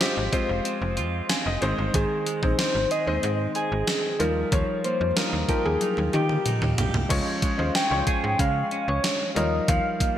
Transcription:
0.00 1.61 F3 medium
0.00 0.32 G#3 medium
0.00 2.26 G#3 medium
0.00 0.32 C4 medium
0.00 0.65 C4 medium
0.00 0.33 F4 medium
0.00 0.30 G4 medium
0.00 0.33 C5 medium
0.00 0.61 C5 medium
0.00 snare loud
0.00 closed hi-hat medium
0.17 0.29 G#1 medium
0.32 1.49 G#3 medium
0.32 1.49 C4 medium
0.32 1.49 F4 medium
0.32 0.96 F4 medium
0.32 1.49 C5 medium
0.32 kick medium
0.32 closed hi-hat medium
0.49 0.61 F1 medium
0.65 1.29 C4 medium
0.65 closed hi-hat medium
0.82 0.99 F1 medium
0.97 1.22 F2 loud
0.97 1.68 F4 medium
0.97 closed hi-hat medium
1.29 2.58 C4 medium
1.29 1.44 G#5 medium
1.29 snare medium
1.29 closed hi-hat medium
1.46 1.58 F1 loud
1.46 1.91 D#5 medium
1.61 1.74 G#1 loud
1.61 1.94 D#3 medium
1.61 2.34 G#3 medium
1.61 2.34 C4 medium
1.61 2.35 D#4 medium
1.61 2.35 C5 medium
1.61 closed hi-hat medium
1.78 1.90 G1 medium
1.94 2.06 G#1 loud
1.94 4.19 D#3 medium
1.94 2.55 G#4 loud
1.94 kick medium
1.94 closed hi-hat medium
2.26 4.26 G#3 medium
2.26 closed hi-hat medium
2.42 2.55 A#1 medium
2.42 3.00 G#3 medium
2.42 3.01 C4 medium
2.42 3.01 D#4 medium
2.42 3.01 C5 medium
2.42 kick medium
2.59 3.22 C4 medium
2.59 2.93 C5 loud
2.59 snare loud
2.59 closed hi-hat medium
2.75 2.87 G#1 medium
2.91 3.54 G#4 medium
2.91 3.09 D#5 loud
2.91 closed hi-hat medium
3.06 3.19 D#2 medium
3.06 4.20 G#3 medium
3.06 4.20 C4 medium
3.06 4.18 D#4 medium
3.06 3.58 C5 loud
3.06 4.20 D#5 medium
3.23 3.48 G#2 loud
3.23 3.86 C4 medium
3.23 closed hi-hat medium
3.55 4.26 G#4 medium
3.55 4.22 G#4 loud
3.55 closed hi-hat medium
3.72 3.84 G#1 medium
3.87 4.26 C4 medium
3.87 snare medium
3.87 closed hi-hat medium
4.19 4.44 D#2 medium
4.19 4.52 F3 medium
4.19 5.07 G3 medium
4.19 5.07 D#4 medium
4.19 5.07 F4 medium
4.19 4.52 A#4 medium
4.19 5.07 A#4 medium
4.19 closed hi-hat medium
4.52 4.64 D#2 loud
4.52 7.10 F3 medium
4.52 4.86 C#5 loud
4.52 kick medium
4.52 closed hi-hat medium
4.84 7.17 A#3 medium
4.84 5.19 C5 medium
4.84 closed hi-hat medium
5.01 5.13 F2 medium
5.16 5.45 G3 medium
5.16 5.46 D#4 medium
5.16 5.80 D#4 medium
5.16 5.46 F4 medium
5.16 5.67 A#4 medium
5.16 5.46 A#4 medium
5.16 snare loud
5.16 closed hi-hat medium
5.33 5.45 D#2 medium
5.48 6.65 F3 medium
5.48 6.65 D#4 medium
5.48 6.65 F4 medium
5.48 6.12 G4 medium
5.48 6.65 A#4 medium
5.48 kick medium
5.48 closed hi-hat medium
5.65 5.77 D#2 medium
5.65 6.15 G#4 medium
5.81 6.45 D#4 medium
5.81 closed hi-hat medium
5.81 high tom medium
5.97 6.10 D#2 medium
5.97 high tom soft
6.13 6.38 D#3 loud
6.13 6.77 G4 medium
6.13 6.78 G4 medium
6.13 closed hi-hat medium
6.13 mid tom medium
6.29 mid tom medium
6.46 7.17 D#4 medium
6.46 closed hi-hat medium
6.46 mid tom medium
6.62 6.74 D#2 medium
6.62 mid tom medium
6.78 6.90 B1 medium
6.78 7.17 G4 medium
6.78 closed hi-hat medium
6.78 floor tom medium
6.94 7.06 C2 medium
6.94 floor tom medium
7.09 7.22 C#2 loud
7.09 9.36 F3 medium
7.09 7.53 G#3 medium
7.09 7.54 C#4 medium
7.09 7.54 F4 medium
7.09 7.54 C#5 medium
7.09 kick medium
7.09 closed hi-hat medium
7.09 crash medium
7.42 8.38 G#3 medium
7.42 kick medium
7.42 closed hi-hat medium
7.58 7.71 D#2 medium
7.58 7.87 G#3 medium
7.58 7.87 C#4 medium
7.58 7.88 F4 medium
7.58 7.88 C5 medium
7.75 8.71 C#4 medium
7.75 8.42 G5 loud
7.75 snare loud
7.75 closed hi-hat medium
7.90 8.03 C#2 medium
7.90 9.07 G#3 medium
7.90 9.07 C#4 medium
7.90 9.07 F4 medium
7.90 9.07 C#5 medium
8.07 9.43 G#4 medium
8.07 kick medium
8.07 closed hi-hat medium
8.24 8.36 G#2 medium
8.39 8.64 C#3 loud
8.39 9.03 G#3 medium
8.39 8.90 F5 loud
8.39 kick medium
8.39 closed hi-hat medium
8.71 9.43 C#4 medium
8.71 closed hi-hat medium
8.88 9.00 C#2 medium
8.88 9.38 C#5 loud
9.04 9.43 G#3 medium
9.04 snare loud
9.04 closed hi-hat medium
9.35 9.60 D#2 loud
9.35 9.67 F3 medium
9.35 10.08 G3 medium
9.35 10.08 D#4 medium
9.35 10.08 F4 medium
9.35 10.09 A#4 medium
9.35 9.68 D#5 medium
9.35 closed hi-hat medium
9.68 9.81 D#2 loud
9.68 10.17 F3 medium
9.68 10.17 F5 loud
9.68 kick loud
9.68 closed hi-hat medium
10.00 10.17 A#3 medium
10.00 kick medium
10.00 closed hi-hat medium

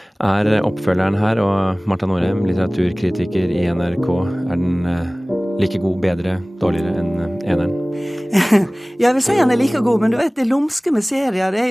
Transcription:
0.44 1.51 D3 medium
0.44 1.52 A3 medium
0.44 1.52 F4 medium
0.44 1.53 C5 medium
2.20 2.91 A#2 medium
2.20 2.92 G#3 medium
2.20 2.92 C#4 medium
2.20 2.93 A#4 medium
3.10 3.31 D#4 medium
3.10 3.31 G#4 medium
3.32 3.53 F4 medium
3.32 3.53 A#4 medium
3.54 3.75 G4 medium
3.54 3.75 C5 medium
3.76 4.18 G#4 soft
3.76 4.18 C#5 medium
3.97 5.04 C3 medium
3.97 5.05 C4 medium
3.97 5.05 D#4 medium
3.97 5.06 A#4 medium
5.29 6.35 G3 medium
5.29 6.36 D4 medium
5.29 6.36 F4 medium
5.29 6.37 A#4 medium
6.61 7.16 G3 medium
6.61 7.16 D4 medium
6.61 7.16 F4 medium
6.61 7.17 G4 medium
7.50 8.57 D3 medium
7.50 8.58 D4 medium
7.50 8.58 F4 medium
7.50 8.59 C5 medium
9.26 9.97 A#2 medium
9.26 9.98 G#3 medium
9.26 9.98 C#4 medium
9.26 9.99 A#4 loud
10.16 10.22 A#4 medium
10.16 10.22 D#5 medium

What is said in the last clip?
er oppfølgeren her, og Marta Norheim, litteraturkritiker i NRK, er den eh, like god, bedre, dårligere enn eneren? Jeg vil si han er like god, men du vet det lumske med serier er